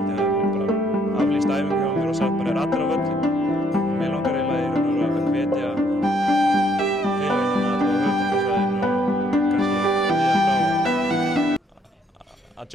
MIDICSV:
0, 0, Header, 1, 3, 480
1, 0, Start_track
1, 0, Key_signature, 1, "major"
1, 0, Tempo, 508475
1, 1847, Time_signature, 4, 2, 24, 8
1, 10917, End_track
2, 0, Start_track
2, 0, Title_t, "Violin"
2, 0, Program_c, 0, 40
2, 5694, Note_on_c, 0, 79, 114
2, 6410, Note_on_c, 0, 76, 96
2, 6425, Note_off_c, 0, 79, 0
2, 6651, Note_on_c, 0, 74, 100
2, 6666, Note_off_c, 0, 76, 0
2, 7374, Note_on_c, 0, 79, 107
2, 7388, Note_off_c, 0, 74, 0
2, 8331, Note_off_c, 0, 79, 0
2, 9053, Note_on_c, 0, 74, 107
2, 9529, Note_on_c, 0, 79, 127
2, 9544, Note_off_c, 0, 74, 0
2, 10246, Note_on_c, 0, 76, 105
2, 10260, Note_off_c, 0, 79, 0
2, 10483, Note_on_c, 0, 78, 111
2, 10497, Note_off_c, 0, 76, 0
2, 10723, Note_on_c, 0, 76, 97
2, 10737, Note_off_c, 0, 78, 0
2, 10917, Note_off_c, 0, 76, 0
2, 10917, End_track
3, 0, Start_track
3, 0, Title_t, "Felt piano"
3, 0, Program_c, 1, 0
3, 0, Control_c, 1, 64, 127
3, 0, Note_on_c, 1, 55, 85
3, 0, Note_on_c, 1, 57, 104
3, 0, Note_on_c, 1, 62, 100
3, 0, Note_on_c, 1, 67, 106
3, 156, Note_off_c, 1, 55, 0
3, 168, Note_off_c, 1, 67, 0
3, 168, Note_on_c, 1, 67, 104
3, 396, Note_off_c, 1, 67, 0
3, 409, Note_on_c, 1, 55, 78
3, 636, Note_off_c, 1, 55, 0
3, 646, Note_off_c, 1, 57, 0
3, 646, Note_on_c, 1, 57, 104
3, 875, Note_off_c, 1, 57, 0
3, 886, Note_on_c, 1, 55, 86
3, 1115, Note_off_c, 1, 55, 0
3, 1127, Note_off_c, 1, 62, 0
3, 1127, Note_on_c, 1, 62, 107
3, 1355, Note_off_c, 1, 62, 0
3, 1370, Note_on_c, 1, 55, 76
3, 1596, Note_off_c, 1, 55, 0
3, 1607, Note_on_c, 1, 67, 98
3, 1835, Note_off_c, 1, 67, 0
3, 1848, Note_on_c, 1, 52, 87
3, 1861, Control_c, 1, 64, 0
3, 2003, Control_c, 1, 64, 127
3, 2076, Note_off_c, 1, 52, 0
3, 2089, Note_on_c, 1, 55, 102
3, 2316, Note_off_c, 1, 55, 0
3, 2327, Note_on_c, 1, 52, 79
3, 2555, Note_off_c, 1, 52, 0
3, 2569, Note_on_c, 1, 60, 110
3, 2796, Note_off_c, 1, 60, 0
3, 2810, Note_on_c, 1, 52, 87
3, 3037, Note_off_c, 1, 52, 0
3, 3050, Note_on_c, 1, 62, 114
3, 3277, Note_off_c, 1, 62, 0
3, 3289, Note_on_c, 1, 52, 74
3, 3516, Note_off_c, 1, 52, 0
3, 3533, Note_on_c, 1, 55, 102
3, 3758, Note_off_c, 1, 55, 0
3, 3773, Note_on_c, 1, 52, 75
3, 3998, Note_off_c, 1, 52, 0
3, 4008, Note_on_c, 1, 60, 109
3, 4236, Note_off_c, 1, 60, 0
3, 4251, Note_on_c, 1, 52, 74
3, 4477, Note_off_c, 1, 52, 0
3, 4488, Note_on_c, 1, 62, 108
3, 4716, Note_off_c, 1, 62, 0
3, 4729, Note_on_c, 1, 52, 81
3, 4956, Note_off_c, 1, 52, 0
3, 4970, Note_on_c, 1, 62, 77
3, 5197, Note_off_c, 1, 62, 0
3, 5211, Note_on_c, 1, 72, 74
3, 5346, Note_off_c, 1, 72, 0
3, 5448, Note_on_c, 1, 62, 100
3, 5675, Note_off_c, 1, 62, 0
3, 5690, Note_on_c, 1, 55, 74
3, 5701, Control_c, 1, 64, 0
3, 5849, Control_c, 1, 64, 127
3, 5917, Note_off_c, 1, 55, 0
3, 5929, Note_on_c, 1, 62, 97
3, 6156, Note_off_c, 1, 62, 0
3, 6174, Note_on_c, 1, 55, 78
3, 6398, Note_off_c, 1, 55, 0
3, 6410, Note_on_c, 1, 67, 102
3, 6637, Note_off_c, 1, 67, 0
3, 6649, Note_on_c, 1, 55, 79
3, 6876, Note_off_c, 1, 55, 0
3, 6890, Note_on_c, 1, 59, 103
3, 7116, Note_off_c, 1, 59, 0
3, 7128, Note_on_c, 1, 55, 73
3, 7356, Note_off_c, 1, 55, 0
3, 7369, Note_on_c, 1, 62, 104
3, 7596, Note_off_c, 1, 62, 0
3, 7610, Note_on_c, 1, 55, 82
3, 7836, Note_off_c, 1, 55, 0
3, 7851, Note_on_c, 1, 67, 102
3, 8077, Note_off_c, 1, 67, 0
3, 8088, Note_on_c, 1, 55, 80
3, 8316, Note_off_c, 1, 55, 0
3, 8331, Note_on_c, 1, 59, 110
3, 8557, Note_off_c, 1, 59, 0
3, 8570, Note_on_c, 1, 55, 80
3, 8797, Note_off_c, 1, 55, 0
3, 8806, Note_on_c, 1, 62, 115
3, 9035, Note_off_c, 1, 62, 0
3, 9048, Note_on_c, 1, 55, 70
3, 9276, Note_off_c, 1, 55, 0
3, 9287, Note_on_c, 1, 67, 99
3, 9515, Note_off_c, 1, 67, 0
3, 9528, Note_on_c, 1, 52, 82
3, 9538, Control_c, 1, 64, 0
3, 9708, Control_c, 1, 64, 127
3, 9756, Note_off_c, 1, 52, 0
3, 9767, Note_on_c, 1, 55, 102
3, 9995, Note_off_c, 1, 55, 0
3, 10006, Note_on_c, 1, 52, 73
3, 10234, Note_off_c, 1, 52, 0
3, 10246, Note_on_c, 1, 59, 109
3, 10475, Note_off_c, 1, 59, 0
3, 10484, Note_on_c, 1, 52, 83
3, 10714, Note_off_c, 1, 52, 0
3, 10722, Note_on_c, 1, 62, 103
3, 10917, Note_off_c, 1, 62, 0
3, 10917, End_track
0, 0, End_of_file